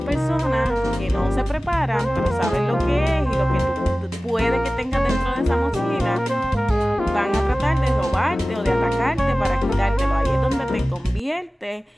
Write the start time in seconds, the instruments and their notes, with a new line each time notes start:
Already playing: grand piano F3 B3 D4 G4
0.01 ride
0.11 upright bass C2, trombone D#3, trumpet D#4, kick, ride
0.39 trombone C4, hi-hat pedal, ride
0.43 trumpet C5
0.65 upright bass G1, trombone A#3, kick, ride
0.70 trumpet A#4
0.75 snare
0.83 grand piano D#3 A#3 C4 G4, snare
0.93 cross-stick, hi-hat pedal, ride
1.09 trombone G3, kick, ride
1.14 trumpet G4
1.19 upright bass G1, grand piano F3 A#3 C#4 G4
1.46 hi-hat pedal, ride
1.54 upright bass A#1
1.62 upright bass C#2, ride
1.72 upright bass C2, kick, ride
1.92 trombone A#3, trumpet A#4
1.99 trombone C4, cross-stick, hi-hat pedal, ride
2.05 trumpet C5
2.15 grand piano F2 D#3 G#3 A#3 G4, upright bass F#2, ride
2.25 upright bass F2, trombone A#3, kick, ride
2.31 trumpet A#4
2.42 trombone G#3, snare, ride
2.47 trumpet G#4
2.52 upright bass C3, hi-hat pedal
2.70 grand piano F3 G#3 A#3 D#4 G4, trombone F3, trumpet F4
2.79 upright bass C2, kick, ride
2.96 trombone G3, trumpet G4
3.06 cross-stick, hi-hat pedal, ride
3.23 trombone C4, trumpet C5
3.32 upright bass C2, kick, ride
3.50 grand piano F#3 A#3 C4 D#4 A#4
3.59 upright bass E2, hi-hat pedal, ride
3.76 grand piano F3 A3 C4 D#4 A4, ride
3.86 upright bass F2, kick, ride
4.12 cross-stick, hi-hat pedal, ride
4.28 ride
4.38 upright bass A#1, grand piano F3 A#3 C4 C#4 G#4, trombone A#3, trumpet A#4, kick, ride
4.65 hi-hat pedal, ride
4.81 muted upright bass stroke, ride
4.92 upright bass F1, trombone C#4, trumpet C#5, kick, ride
5.08 trombone C4, trumpet C5, snare, ride
5.20 hi-hat pedal
5.35 grand piano F3 A#3 C#4 D#4 F4, muted upright bass stroke, ride
5.46 upright bass D#2, trombone A#3, trumpet A#4, kick, ride
5.73 upright bass A#2, grand piano F3 A#3 C#4 D#4 G4, trombone G3, trumpet G4, hi-hat pedal, ride
5.99 upright bass A#2, trombone F3, trumpet F4, kick, ride
6.16 trombone A#3, trumpet A#4, ride
6.26 trombone C4, trumpet C5, cross-stick, hi-hat pedal, ride
6.42 upright bass A#2, ride
6.52 upright bass G#2, trombone A#3, kick, ride
6.57 trumpet A#4
6.68 trombone G#3, trumpet G#4, kick, crash
6.80 hi-hat pedal
6.97 trombone F3, grand piano A#3 C4 D#4 G4 G#4, trumpet F4, muted upright bass stroke
7.06 upright bass D#2, kick, ride
7.25 trombone G3, trumpet G4
7.33 upright bass C#2, cross-stick, snare, hi-hat pedal, ride
7.49 trombone C4, trumpet C5, kick
7.60 upright bass C2, kick, ride
7.76 ride
7.86 hi-hat pedal, ride
8.02 muted upright bass stroke, snare, ride
8.12 upright bass F2, kick, ride
8.30 grand piano F#3 C4 D#4 F4 A4
8.39 upright bass F2, cross-stick, hi-hat pedal, ride
8.55 ride
8.65 upright bass A#1, grand piano G#3 C4 C#4 F4 A#4, trombone A#3, trumpet A#4, kick, ride
8.91 hi-hat pedal, ride
9.17 upright bass F1, trombone C#4, trumpet C#5, kick, ride
9.32 trombone C4, trumpet C5
9.45 upright bass F#1, cross-stick, hi-hat pedal, ride
9.61 grand piano G3 A#3 C#4 F4 G4, ride
9.67 trombone A3 A#3, trumpet A4 A#4
9.72 upright bass G1, kick, ride
9.97 trombone C#4, trumpet C#5, hi-hat pedal, ride
10.23 upright bass C2, trombone C4, trumpet C5, kick, ride
10.50 upright bass C#2, trombone A#3, trumpet A#4, cross-stick, hi-hat pedal, ride
10.68 grand piano G3 A#3 C4 D#4 A#4, ride
10.78 upright bass C2, kick, ride
10.95 muted upright bass stroke, ride
11.04 upright bass A#1, kick, hi-hat pedal, ride